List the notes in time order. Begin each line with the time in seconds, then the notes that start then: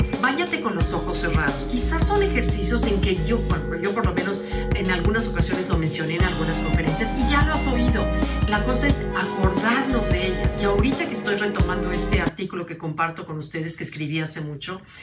Already playing: G#3 F#4 A#4 B4
0.00 kick
0.13 snare, closed hi-hat
0.31 closed hi-hat
0.46 closed hi-hat
0.79 F1 F3 D#4 G4 G#4, kick, closed hi-hat
1.14 closed hi-hat
1.34 kick
1.48 snare, closed hi-hat
1.80 A#1, closed hi-hat
2.01 F3 D#4 G4 G#4, kick
2.15 closed hi-hat
2.49 kick, closed hi-hat
2.83 snare, closed hi-hat
3.01 kick, closed hi-hat
3.16 G#1 G#3 F#4 A#4 B4, open hi-hat
3.50 G#3 F#4 A#4 B4, kick, closed hi-hat
3.84 closed hi-hat
4.04 kick
4.17 snare, closed hi-hat
4.49 F#1 G#3 F#4 A#4, closed hi-hat
4.54 B4
4.71 kick
4.85 closed hi-hat
5.05 kick
5.18 closed hi-hat
5.39 kick
5.52 snare, closed hi-hat
5.73 kick
5.86 open hi-hat
6.18 F1 D#3 F3 G3 G#3 C4 D#4 G4, kick, crash
6.54 F5, closed hi-hat
6.74 kick
6.87 G5, snare, closed hi-hat
7.19 A#1 G#5, closed hi-hat
7.40 F3 G#3 D#4 G4, kick
7.54 F5, closed hi-hat
7.75 D#5
7.88 D#5, kick, closed hi-hat
8.22 snare, closed hi-hat
8.40 kick, closed hi-hat
8.55 G#1 D#3 G#3 B3 F#4 G#4 A#4 B4, closed hi-hat
8.89 G#3 F#4 G#4 B4, kick, closed hi-hat
9.10 B4
9.23 B4, closed hi-hat
9.43 kick
9.57 snare, closed hi-hat
9.89 F#1 G#3 F#4 A#4 D#5, closed hi-hat
9.93 B4
10.11 kick
10.24 closed hi-hat
10.44 kick, snare
10.58 closed hi-hat
10.79 kick
10.91 snare, closed hi-hat
11.25 closed hi-hat
11.58 F1 F3 G#3 D#4 G4 G#4 C5, kick, closed hi-hat
11.93 closed hi-hat
12.13 kick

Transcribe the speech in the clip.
báñate con los ojos cerrados. Quizás son ejercicios en que yo, bueno, yo por lo menos en algunas ocasiones lo mencioné en algunas conferencias y ya lo has oído. La cosa es acordarnos de ellas. Y ahorita que estoy retomando este artículo que comparto con ustedes que escribí hace mucho,